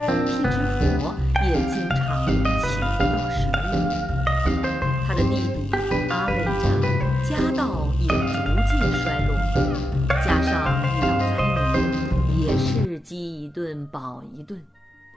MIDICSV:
0, 0, Header, 1, 5, 480
1, 0, Start_track
1, 0, Key_signature, -3, "minor"
1, 0, Tempo, 364520
1, 1546, Time_signature, 4, 2, 24, 8
1, 16925, End_track
2, 0, Start_track
2, 0, Title_t, "Clean electric guitar"
2, 0, Program_c, 0, 27
2, 110, Note_on_c, 0, 60, 100
2, 580, Note_off_c, 0, 60, 0
2, 585, Note_on_c, 0, 59, 90
2, 1255, Note_off_c, 0, 59, 0
2, 1789, Note_on_c, 0, 79, 96
2, 2030, Note_off_c, 0, 79, 0
2, 2030, Note_on_c, 0, 77, 74
2, 2273, Note_off_c, 0, 77, 0
2, 2273, Note_on_c, 0, 79, 81
2, 2502, Note_off_c, 0, 79, 0
2, 2511, Note_on_c, 0, 77, 77
2, 2740, Note_off_c, 0, 77, 0
2, 2740, Note_on_c, 0, 75, 87
2, 2993, Note_off_c, 0, 75, 0
2, 2993, Note_on_c, 0, 77, 87
2, 3222, Note_off_c, 0, 77, 0
2, 3231, Note_on_c, 0, 75, 76
2, 3461, Note_off_c, 0, 75, 0
2, 3470, Note_on_c, 0, 71, 90
2, 3700, Note_off_c, 0, 71, 0
2, 3715, Note_on_c, 0, 77, 66
2, 3943, Note_off_c, 0, 77, 0
2, 3957, Note_on_c, 0, 77, 94
2, 4417, Note_off_c, 0, 77, 0
2, 4661, Note_on_c, 0, 77, 102
2, 5595, Note_off_c, 0, 77, 0
2, 5621, Note_on_c, 0, 75, 84
2, 5875, Note_off_c, 0, 75, 0
2, 5875, Note_on_c, 0, 77, 87
2, 6103, Note_off_c, 0, 77, 0
2, 6112, Note_on_c, 0, 72, 76
2, 6329, Note_off_c, 0, 72, 0
2, 6345, Note_on_c, 0, 72, 85
2, 7277, Note_off_c, 0, 72, 0
2, 7551, Note_on_c, 0, 67, 77
2, 7782, Note_off_c, 0, 67, 0
2, 7788, Note_on_c, 0, 71, 94
2, 8020, Note_off_c, 0, 71, 0
2, 8040, Note_on_c, 0, 77, 83
2, 8267, Note_off_c, 0, 77, 0
2, 8270, Note_on_c, 0, 71, 102
2, 8502, Note_off_c, 0, 71, 0
2, 8513, Note_on_c, 0, 67, 78
2, 8976, Note_off_c, 0, 67, 0
2, 8999, Note_on_c, 0, 71, 77
2, 9225, Note_off_c, 0, 71, 0
2, 9225, Note_on_c, 0, 72, 94
2, 10159, Note_off_c, 0, 72, 0
2, 10663, Note_on_c, 0, 75, 97
2, 10819, Note_off_c, 0, 75, 0
2, 10819, Note_on_c, 0, 77, 74
2, 10972, Note_off_c, 0, 77, 0
2, 10988, Note_on_c, 0, 77, 82
2, 11125, Note_off_c, 0, 77, 0
2, 11141, Note_on_c, 0, 77, 85
2, 11278, Note_off_c, 0, 77, 0
2, 11294, Note_on_c, 0, 77, 83
2, 11443, Note_off_c, 0, 77, 0
2, 11459, Note_on_c, 0, 77, 83
2, 11590, Note_off_c, 0, 77, 0
2, 11606, Note_on_c, 0, 77, 93
2, 11757, Note_off_c, 0, 77, 0
2, 11772, Note_on_c, 0, 77, 81
2, 11921, Note_off_c, 0, 77, 0
2, 11937, Note_on_c, 0, 77, 101
2, 12874, Note_off_c, 0, 77, 0
2, 13303, Note_on_c, 0, 75, 84
2, 13311, Note_on_c, 0, 79, 93
2, 13520, Note_off_c, 0, 75, 0
2, 13531, Note_off_c, 0, 79, 0
2, 13536, Note_on_c, 0, 75, 88
2, 13547, Note_on_c, 0, 79, 90
2, 13765, Note_off_c, 0, 75, 0
2, 13778, Note_off_c, 0, 79, 0
2, 13788, Note_on_c, 0, 75, 79
2, 13794, Note_on_c, 0, 79, 91
2, 14012, Note_off_c, 0, 75, 0
2, 14024, Note_off_c, 0, 79, 0
2, 14031, Note_on_c, 0, 72, 82
2, 14041, Note_on_c, 0, 77, 96
2, 14253, Note_off_c, 0, 72, 0
2, 14261, Note_off_c, 0, 77, 0
2, 14269, Note_on_c, 0, 72, 92
2, 14277, Note_on_c, 0, 77, 90
2, 14492, Note_off_c, 0, 72, 0
2, 14506, Note_off_c, 0, 77, 0
2, 14513, Note_on_c, 0, 72, 83
2, 14525, Note_on_c, 0, 77, 102
2, 14734, Note_off_c, 0, 72, 0
2, 14754, Note_on_c, 0, 72, 78
2, 14762, Note_off_c, 0, 77, 0
2, 14762, Note_on_c, 0, 75, 98
2, 14975, Note_off_c, 0, 72, 0
2, 14980, Note_off_c, 0, 75, 0
2, 14988, Note_on_c, 0, 72, 87
2, 15001, Note_on_c, 0, 75, 83
2, 15209, Note_off_c, 0, 72, 0
2, 15216, Note_off_c, 0, 75, 0
2, 15225, Note_on_c, 0, 72, 66
2, 15231, Note_on_c, 0, 75, 79
2, 15450, Note_off_c, 0, 72, 0
2, 15463, Note_off_c, 0, 75, 0
2, 15464, Note_on_c, 0, 72, 114
2, 15932, Note_off_c, 0, 72, 0
2, 16925, End_track
3, 0, Start_track
3, 0, Title_t, "Upright piano"
3, 0, Program_c, 1, 0
3, 97, Note_on_c, 1, 58, 78
3, 107, Note_on_c, 1, 62, 72
3, 109, Note_on_c, 1, 65, 88
3, 438, Note_off_c, 1, 58, 0
3, 443, Note_off_c, 1, 62, 0
3, 444, Note_off_c, 1, 65, 0
3, 1057, Note_on_c, 1, 59, 75
3, 1065, Note_on_c, 1, 62, 71
3, 1069, Note_on_c, 1, 67, 76
3, 1397, Note_off_c, 1, 59, 0
3, 1401, Note_off_c, 1, 62, 0
3, 1403, Note_off_c, 1, 67, 0
3, 2023, Note_on_c, 1, 60, 63
3, 2026, Note_on_c, 1, 63, 63
3, 2033, Note_on_c, 1, 67, 85
3, 2360, Note_off_c, 1, 60, 0
3, 2362, Note_off_c, 1, 63, 0
3, 2365, Note_off_c, 1, 67, 0
3, 2982, Note_on_c, 1, 60, 74
3, 2992, Note_on_c, 1, 63, 68
3, 2994, Note_on_c, 1, 67, 82
3, 3320, Note_off_c, 1, 60, 0
3, 3324, Note_off_c, 1, 63, 0
3, 3325, Note_off_c, 1, 67, 0
3, 3938, Note_on_c, 1, 59, 79
3, 3940, Note_on_c, 1, 62, 66
3, 3945, Note_on_c, 1, 67, 87
3, 4277, Note_off_c, 1, 59, 0
3, 4278, Note_off_c, 1, 62, 0
3, 4281, Note_off_c, 1, 67, 0
3, 4898, Note_on_c, 1, 59, 72
3, 4902, Note_on_c, 1, 62, 59
3, 4906, Note_on_c, 1, 67, 83
3, 5238, Note_off_c, 1, 59, 0
3, 5240, Note_off_c, 1, 62, 0
3, 5242, Note_off_c, 1, 67, 0
3, 5862, Note_on_c, 1, 60, 73
3, 5865, Note_on_c, 1, 63, 65
3, 5872, Note_on_c, 1, 67, 77
3, 6200, Note_off_c, 1, 60, 0
3, 6202, Note_off_c, 1, 63, 0
3, 6205, Note_off_c, 1, 67, 0
3, 6818, Note_on_c, 1, 60, 70
3, 6824, Note_on_c, 1, 63, 59
3, 6825, Note_on_c, 1, 67, 82
3, 7159, Note_off_c, 1, 60, 0
3, 7161, Note_off_c, 1, 63, 0
3, 7162, Note_off_c, 1, 67, 0
3, 7775, Note_on_c, 1, 59, 69
3, 7778, Note_on_c, 1, 62, 63
3, 7787, Note_on_c, 1, 67, 83
3, 8117, Note_off_c, 1, 59, 0
3, 8119, Note_off_c, 1, 62, 0
3, 8123, Note_off_c, 1, 67, 0
3, 8744, Note_on_c, 1, 59, 77
3, 8749, Note_on_c, 1, 62, 63
3, 8757, Note_on_c, 1, 65, 71
3, 9082, Note_off_c, 1, 59, 0
3, 9085, Note_off_c, 1, 62, 0
3, 9089, Note_off_c, 1, 65, 0
3, 9706, Note_on_c, 1, 60, 74
3, 9710, Note_on_c, 1, 63, 74
3, 9714, Note_on_c, 1, 67, 78
3, 10043, Note_off_c, 1, 60, 0
3, 10046, Note_off_c, 1, 63, 0
3, 10048, Note_off_c, 1, 67, 0
3, 10660, Note_on_c, 1, 60, 72
3, 10663, Note_on_c, 1, 63, 68
3, 10670, Note_on_c, 1, 67, 87
3, 11001, Note_off_c, 1, 60, 0
3, 11003, Note_off_c, 1, 63, 0
3, 11006, Note_off_c, 1, 67, 0
3, 11614, Note_on_c, 1, 59, 78
3, 11617, Note_on_c, 1, 62, 61
3, 11624, Note_on_c, 1, 67, 83
3, 11958, Note_off_c, 1, 59, 0
3, 11959, Note_off_c, 1, 62, 0
3, 11963, Note_off_c, 1, 67, 0
3, 12578, Note_on_c, 1, 59, 90
3, 12583, Note_on_c, 1, 62, 75
3, 12585, Note_on_c, 1, 67, 96
3, 12920, Note_off_c, 1, 59, 0
3, 12922, Note_off_c, 1, 62, 0
3, 12923, Note_off_c, 1, 67, 0
3, 13540, Note_on_c, 1, 60, 86
3, 13544, Note_on_c, 1, 63, 69
3, 13551, Note_on_c, 1, 67, 86
3, 13881, Note_off_c, 1, 60, 0
3, 13883, Note_off_c, 1, 63, 0
3, 13886, Note_off_c, 1, 67, 0
3, 14505, Note_on_c, 1, 60, 69
3, 14512, Note_on_c, 1, 63, 64
3, 14518, Note_on_c, 1, 67, 84
3, 14843, Note_off_c, 1, 60, 0
3, 14846, Note_off_c, 1, 63, 0
3, 14849, Note_off_c, 1, 67, 0
3, 15458, Note_on_c, 1, 60, 75
3, 15468, Note_on_c, 1, 63, 70
3, 15472, Note_on_c, 1, 67, 84
3, 15799, Note_off_c, 1, 60, 0
3, 15804, Note_off_c, 1, 63, 0
3, 15806, Note_off_c, 1, 67, 0
3, 16427, Note_on_c, 1, 60, 87
3, 16436, Note_on_c, 1, 63, 75
3, 16441, Note_on_c, 1, 67, 90
3, 16764, Note_off_c, 1, 60, 0
3, 16768, Note_off_c, 1, 63, 0
3, 16771, Note_off_c, 1, 67, 0
3, 16925, End_track
4, 0, Start_track
4, 0, Title_t, "Upright bass"
4, 0, Program_c, 2, 32
4, 0, Note_on_c, 2, 34, 91
4, 395, Note_off_c, 2, 34, 0
4, 592, Note_on_c, 2, 31, 94
4, 974, Note_off_c, 2, 31, 0
4, 1068, Note_on_c, 2, 38, 96
4, 1259, Note_off_c, 2, 38, 0
4, 1549, Note_on_c, 2, 36, 90
4, 1931, Note_off_c, 2, 36, 0
4, 2033, Note_on_c, 2, 39, 89
4, 2414, Note_off_c, 2, 39, 0
4, 2513, Note_on_c, 2, 36, 82
4, 2894, Note_off_c, 2, 36, 0
4, 2997, Note_on_c, 2, 32, 93
4, 3376, Note_off_c, 2, 32, 0
4, 3462, Note_on_c, 2, 31, 94
4, 3847, Note_off_c, 2, 31, 0
4, 3950, Note_on_c, 2, 35, 90
4, 4332, Note_off_c, 2, 35, 0
4, 4437, Note_on_c, 2, 31, 91
4, 4816, Note_off_c, 2, 31, 0
4, 4912, Note_on_c, 2, 38, 92
4, 5293, Note_off_c, 2, 38, 0
4, 5384, Note_on_c, 2, 36, 92
4, 5769, Note_off_c, 2, 36, 0
4, 5859, Note_on_c, 2, 39, 100
4, 6246, Note_off_c, 2, 39, 0
4, 6345, Note_on_c, 2, 36, 88
4, 6730, Note_off_c, 2, 36, 0
4, 6824, Note_on_c, 2, 43, 99
4, 7209, Note_off_c, 2, 43, 0
4, 7304, Note_on_c, 2, 31, 87
4, 7689, Note_off_c, 2, 31, 0
4, 7785, Note_on_c, 2, 35, 82
4, 8170, Note_off_c, 2, 35, 0
4, 8266, Note_on_c, 2, 31, 90
4, 8651, Note_off_c, 2, 31, 0
4, 8739, Note_on_c, 2, 43, 95
4, 9127, Note_off_c, 2, 43, 0
4, 9229, Note_on_c, 2, 36, 103
4, 9613, Note_off_c, 2, 36, 0
4, 9703, Note_on_c, 2, 39, 88
4, 10089, Note_off_c, 2, 39, 0
4, 10181, Note_on_c, 2, 36, 85
4, 10568, Note_off_c, 2, 36, 0
4, 10665, Note_on_c, 2, 43, 90
4, 11051, Note_off_c, 2, 43, 0
4, 11141, Note_on_c, 2, 31, 99
4, 11529, Note_off_c, 2, 31, 0
4, 11624, Note_on_c, 2, 35, 90
4, 12010, Note_off_c, 2, 35, 0
4, 12104, Note_on_c, 2, 31, 85
4, 12490, Note_off_c, 2, 31, 0
4, 12582, Note_on_c, 2, 35, 95
4, 12969, Note_off_c, 2, 35, 0
4, 13066, Note_on_c, 2, 36, 97
4, 13451, Note_off_c, 2, 36, 0
4, 13555, Note_on_c, 2, 39, 87
4, 13937, Note_off_c, 2, 39, 0
4, 14032, Note_on_c, 2, 36, 85
4, 14415, Note_off_c, 2, 36, 0
4, 14511, Note_on_c, 2, 43, 95
4, 14894, Note_off_c, 2, 43, 0
4, 14988, Note_on_c, 2, 36, 103
4, 15372, Note_off_c, 2, 36, 0
4, 15473, Note_on_c, 2, 39, 93
4, 15855, Note_off_c, 2, 39, 0
4, 15948, Note_on_c, 2, 36, 98
4, 16332, Note_off_c, 2, 36, 0
4, 16442, Note_on_c, 2, 43, 99
4, 16821, Note_off_c, 2, 43, 0
4, 16925, End_track
5, 0, Start_track
5, 0, Title_t, "Drums"
5, 104, Note_on_c, 9, 73, 70
5, 106, Note_on_c, 9, 63, 80
5, 236, Note_off_c, 9, 73, 0
5, 237, Note_off_c, 9, 63, 0
5, 350, Note_on_c, 9, 73, 73
5, 482, Note_off_c, 9, 73, 0
5, 583, Note_on_c, 9, 64, 80
5, 595, Note_on_c, 9, 74, 73
5, 714, Note_off_c, 9, 64, 0
5, 727, Note_off_c, 9, 74, 0
5, 1060, Note_on_c, 9, 63, 90
5, 1060, Note_on_c, 9, 64, 81
5, 1072, Note_on_c, 9, 73, 68
5, 1192, Note_off_c, 9, 63, 0
5, 1192, Note_off_c, 9, 64, 0
5, 1204, Note_off_c, 9, 73, 0
5, 1305, Note_on_c, 9, 73, 66
5, 1437, Note_off_c, 9, 73, 0
5, 1541, Note_on_c, 9, 74, 69
5, 1673, Note_off_c, 9, 74, 0
5, 2020, Note_on_c, 9, 63, 81
5, 2031, Note_on_c, 9, 73, 74
5, 2152, Note_off_c, 9, 63, 0
5, 2163, Note_off_c, 9, 73, 0
5, 2272, Note_on_c, 9, 73, 62
5, 2404, Note_off_c, 9, 73, 0
5, 2502, Note_on_c, 9, 64, 72
5, 2505, Note_on_c, 9, 74, 67
5, 2634, Note_off_c, 9, 64, 0
5, 2637, Note_off_c, 9, 74, 0
5, 2983, Note_on_c, 9, 63, 94
5, 2987, Note_on_c, 9, 73, 59
5, 3115, Note_off_c, 9, 63, 0
5, 3118, Note_off_c, 9, 73, 0
5, 3223, Note_on_c, 9, 73, 64
5, 3354, Note_off_c, 9, 73, 0
5, 3468, Note_on_c, 9, 64, 74
5, 3469, Note_on_c, 9, 74, 63
5, 3600, Note_off_c, 9, 64, 0
5, 3601, Note_off_c, 9, 74, 0
5, 3942, Note_on_c, 9, 73, 68
5, 3944, Note_on_c, 9, 63, 85
5, 4074, Note_off_c, 9, 73, 0
5, 4075, Note_off_c, 9, 63, 0
5, 4179, Note_on_c, 9, 73, 59
5, 4311, Note_off_c, 9, 73, 0
5, 4419, Note_on_c, 9, 64, 73
5, 4427, Note_on_c, 9, 74, 67
5, 4551, Note_off_c, 9, 64, 0
5, 4559, Note_off_c, 9, 74, 0
5, 4902, Note_on_c, 9, 63, 92
5, 4903, Note_on_c, 9, 73, 72
5, 5034, Note_off_c, 9, 63, 0
5, 5035, Note_off_c, 9, 73, 0
5, 5141, Note_on_c, 9, 73, 76
5, 5272, Note_off_c, 9, 73, 0
5, 5381, Note_on_c, 9, 74, 78
5, 5387, Note_on_c, 9, 64, 69
5, 5512, Note_off_c, 9, 74, 0
5, 5518, Note_off_c, 9, 64, 0
5, 5864, Note_on_c, 9, 63, 71
5, 5869, Note_on_c, 9, 73, 69
5, 5996, Note_off_c, 9, 63, 0
5, 6000, Note_off_c, 9, 73, 0
5, 6098, Note_on_c, 9, 73, 65
5, 6230, Note_off_c, 9, 73, 0
5, 6332, Note_on_c, 9, 74, 64
5, 6346, Note_on_c, 9, 64, 90
5, 6464, Note_off_c, 9, 74, 0
5, 6478, Note_off_c, 9, 64, 0
5, 6813, Note_on_c, 9, 73, 69
5, 6821, Note_on_c, 9, 63, 99
5, 6944, Note_off_c, 9, 73, 0
5, 6953, Note_off_c, 9, 63, 0
5, 7055, Note_on_c, 9, 73, 70
5, 7186, Note_off_c, 9, 73, 0
5, 7298, Note_on_c, 9, 74, 70
5, 7430, Note_off_c, 9, 74, 0
5, 7774, Note_on_c, 9, 73, 70
5, 7784, Note_on_c, 9, 63, 74
5, 7906, Note_off_c, 9, 73, 0
5, 7915, Note_off_c, 9, 63, 0
5, 8015, Note_on_c, 9, 73, 61
5, 8146, Note_off_c, 9, 73, 0
5, 8246, Note_on_c, 9, 74, 62
5, 8263, Note_on_c, 9, 63, 67
5, 8378, Note_off_c, 9, 74, 0
5, 8394, Note_off_c, 9, 63, 0
5, 8419, Note_on_c, 9, 63, 80
5, 8551, Note_off_c, 9, 63, 0
5, 8736, Note_on_c, 9, 73, 68
5, 8741, Note_on_c, 9, 64, 94
5, 8867, Note_off_c, 9, 73, 0
5, 8872, Note_off_c, 9, 64, 0
5, 8901, Note_on_c, 9, 64, 72
5, 8975, Note_on_c, 9, 73, 76
5, 9033, Note_off_c, 9, 64, 0
5, 9061, Note_on_c, 9, 64, 99
5, 9107, Note_off_c, 9, 73, 0
5, 9192, Note_off_c, 9, 64, 0
5, 9216, Note_on_c, 9, 74, 74
5, 9225, Note_on_c, 9, 64, 68
5, 9348, Note_off_c, 9, 74, 0
5, 9357, Note_off_c, 9, 64, 0
5, 9694, Note_on_c, 9, 73, 69
5, 9700, Note_on_c, 9, 63, 78
5, 9826, Note_off_c, 9, 73, 0
5, 9831, Note_off_c, 9, 63, 0
5, 9932, Note_on_c, 9, 73, 73
5, 10064, Note_off_c, 9, 73, 0
5, 10172, Note_on_c, 9, 74, 65
5, 10185, Note_on_c, 9, 64, 79
5, 10303, Note_off_c, 9, 74, 0
5, 10316, Note_off_c, 9, 64, 0
5, 10655, Note_on_c, 9, 73, 70
5, 10664, Note_on_c, 9, 63, 98
5, 10664, Note_on_c, 9, 64, 81
5, 10787, Note_off_c, 9, 73, 0
5, 10796, Note_off_c, 9, 63, 0
5, 10796, Note_off_c, 9, 64, 0
5, 10894, Note_on_c, 9, 73, 67
5, 11026, Note_off_c, 9, 73, 0
5, 11139, Note_on_c, 9, 74, 82
5, 11271, Note_off_c, 9, 74, 0
5, 11614, Note_on_c, 9, 63, 83
5, 11620, Note_on_c, 9, 73, 68
5, 11746, Note_off_c, 9, 63, 0
5, 11752, Note_off_c, 9, 73, 0
5, 11863, Note_on_c, 9, 73, 68
5, 11995, Note_off_c, 9, 73, 0
5, 12103, Note_on_c, 9, 64, 85
5, 12105, Note_on_c, 9, 74, 67
5, 12235, Note_off_c, 9, 64, 0
5, 12237, Note_off_c, 9, 74, 0
5, 12337, Note_on_c, 9, 63, 72
5, 12469, Note_off_c, 9, 63, 0
5, 12581, Note_on_c, 9, 63, 91
5, 12581, Note_on_c, 9, 64, 80
5, 12585, Note_on_c, 9, 73, 70
5, 12713, Note_off_c, 9, 63, 0
5, 12713, Note_off_c, 9, 64, 0
5, 12716, Note_off_c, 9, 73, 0
5, 12825, Note_on_c, 9, 73, 71
5, 12957, Note_off_c, 9, 73, 0
5, 13065, Note_on_c, 9, 74, 82
5, 13066, Note_on_c, 9, 64, 76
5, 13196, Note_off_c, 9, 74, 0
5, 13198, Note_off_c, 9, 64, 0
5, 13537, Note_on_c, 9, 73, 74
5, 13542, Note_on_c, 9, 63, 78
5, 13669, Note_off_c, 9, 73, 0
5, 13674, Note_off_c, 9, 63, 0
5, 13776, Note_on_c, 9, 73, 68
5, 13908, Note_off_c, 9, 73, 0
5, 14014, Note_on_c, 9, 74, 66
5, 14022, Note_on_c, 9, 64, 84
5, 14146, Note_off_c, 9, 74, 0
5, 14154, Note_off_c, 9, 64, 0
5, 14498, Note_on_c, 9, 73, 72
5, 14501, Note_on_c, 9, 63, 91
5, 14629, Note_off_c, 9, 73, 0
5, 14632, Note_off_c, 9, 63, 0
5, 14733, Note_on_c, 9, 73, 72
5, 14864, Note_off_c, 9, 73, 0
5, 14976, Note_on_c, 9, 74, 67
5, 15108, Note_off_c, 9, 74, 0
5, 15461, Note_on_c, 9, 73, 67
5, 15468, Note_on_c, 9, 63, 82
5, 15593, Note_off_c, 9, 73, 0
5, 15599, Note_off_c, 9, 63, 0
5, 15703, Note_on_c, 9, 73, 69
5, 15706, Note_on_c, 9, 63, 76
5, 15835, Note_off_c, 9, 73, 0
5, 15838, Note_off_c, 9, 63, 0
5, 15873, Note_on_c, 9, 63, 70
5, 15941, Note_on_c, 9, 74, 72
5, 16005, Note_off_c, 9, 63, 0
5, 16033, Note_on_c, 9, 63, 72
5, 16072, Note_off_c, 9, 74, 0
5, 16164, Note_off_c, 9, 63, 0
5, 16188, Note_on_c, 9, 63, 90
5, 16319, Note_off_c, 9, 63, 0
5, 16354, Note_on_c, 9, 64, 61
5, 16433, Note_on_c, 9, 73, 75
5, 16486, Note_off_c, 9, 64, 0
5, 16515, Note_on_c, 9, 64, 103
5, 16565, Note_off_c, 9, 73, 0
5, 16647, Note_off_c, 9, 64, 0
5, 16666, Note_on_c, 9, 73, 69
5, 16673, Note_on_c, 9, 64, 94
5, 16798, Note_off_c, 9, 73, 0
5, 16804, Note_off_c, 9, 64, 0
5, 16833, Note_on_c, 9, 64, 104
5, 16925, Note_off_c, 9, 64, 0
5, 16925, End_track
0, 0, End_of_file